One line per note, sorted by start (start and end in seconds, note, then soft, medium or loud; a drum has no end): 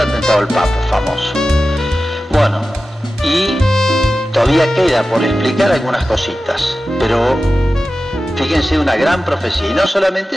0.00 0.20 C2 medium
0.00 0.19 A#3 medium
0.00 0.19 D4 medium
0.00 0.20 A4 medium
0.00 0.20 C5 medium
0.00 0.19 D5 medium
0.07 snare soft
0.21 0.62 A#1 medium
0.21 0.35 C5 loud
0.21 kick soft
0.21 ride medium
0.50 0.90 A4 medium
0.50 snare medium
0.50 ride medium
0.63 1.05 A1 medium
0.63 hi-hat pedal medium
0.92 1.32 B4 medium
0.92 ride soft
1.06 1.48 B1 medium
1.06 kick soft
1.06 ride medium
1.34 1.88 A3 medium
1.34 1.88 D4 medium
1.34 1.89 F#4 medium
1.34 1.75 C#5 medium
1.34 ride medium
1.48 1.90 D2 medium
1.48 hi-hat pedal medium
1.48 ride medium
1.77 2.30 B4 medium
1.77 ride soft
1.91 2.32 E2 medium
1.91 kick soft
1.91 ride medium
2.33 2.75 G#2 medium
2.33 kick soft
2.33 hi-hat pedal soft
2.33 ride medium
2.62 snare soft
2.75 3.17 A2 medium
2.75 kick soft
2.75 ride medium
3.03 snare soft
3.18 3.44 E2 medium
3.18 3.59 D5 medium
3.18 kick soft
3.18 hi-hat pedal medium
3.18 ride medium
3.45 3.60 G3 medium
3.45 3.60 C4 medium
3.45 3.60 E4 medium
3.45 muted upright bass stroke soft
3.45 ride soft
3.59 4.02 G2 medium
3.59 4.27 C5 loud
3.59 kick soft
3.59 ride medium
3.88 4.02 G3 medium
3.88 4.02 C4 medium
3.88 4.02 E4 medium
4.03 4.44 A2 medium
4.03 kick soft
4.03 hi-hat pedal medium
4.03 ride medium
4.45 4.87 C3 medium
4.45 kick soft
4.45 ride medium
4.50 4.92 A#4 loud
4.87 5.29 A#2 medium
4.87 5.17 A4 medium
4.87 kick soft
4.87 hi-hat pedal medium
4.87 ride medium
5.02 snare soft
5.15 5.70 F#3 medium
5.15 5.70 C4 medium
5.15 5.71 D#4 medium
5.15 5.70 G#4 medium
5.15 snare soft
5.15 ride medium
5.30 5.71 G#2 medium
5.44 snare medium
5.58 snare medium
5.71 6.13 C3 medium
5.71 snare medium
5.71 hi-hat pedal medium
6.00 kick medium
6.00 crash medium
6.15 6.56 F2 medium
6.15 6.45 A#4 medium
6.15 kick soft
6.44 6.58 G#4 medium
6.58 6.99 C2 medium
6.58 6.90 A#4 medium
6.58 kick soft
6.58 hi-hat pedal soft
6.58 ride soft
6.87 6.99 F3 medium
6.87 6.99 C4 medium
6.87 7.00 D#4 medium
6.87 7.02 C5 medium
7.00 7.41 G#1 medium
7.00 7.32 G#4 medium
7.00 kick soft
7.00 ride soft
7.29 7.82 F3 medium
7.29 7.83 C4 medium
7.29 7.83 D#4 medium
7.29 7.72 A#4 medium
7.42 7.84 F#1 medium
7.42 kick soft
7.42 hi-hat pedal soft
7.42 ride soft
7.75 7.90 C#5 medium
7.85 8.11 F1 medium
7.85 kick soft
7.85 ride soft
7.89 8.20 B4 medium
8.13 8.67 F3 soft
8.13 8.67 B3 soft
8.13 8.68 D#4 soft
8.13 8.68 G#4 soft
8.13 muted upright bass stroke soft
8.13 kick soft
8.18 8.35 A4 medium
8.27 8.69 F2 medium
8.27 kick soft
8.27 hi-hat pedal soft
8.27 ride soft
8.33 8.63 G#4 medium
8.55 kick medium
8.55 ride medium
8.62 9.16 F#4 medium
8.69 8.96 E2 medium
8.98 9.11 E3 soft
8.98 9.11 G#3 medium
8.98 9.12 D4 medium
8.98 9.12 F#4 medium
8.98 muted upright bass stroke soft
9.12 9.54 F#2 medium
9.12 kick soft
9.12 hi-hat pedal soft
9.12 ride soft
9.40 snare soft
9.40 ride soft
9.54 9.86 D#2 medium
9.54 kick soft
9.54 ride soft
9.60 9.86 D#5 loud
9.83 9.86 D#3 soft
9.83 9.86 F#3 medium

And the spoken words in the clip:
atentado al Papa, famoso. Bueno, y todavía queda por explicar algunas cositas, pero fíjense una gran profecía. Y no solamente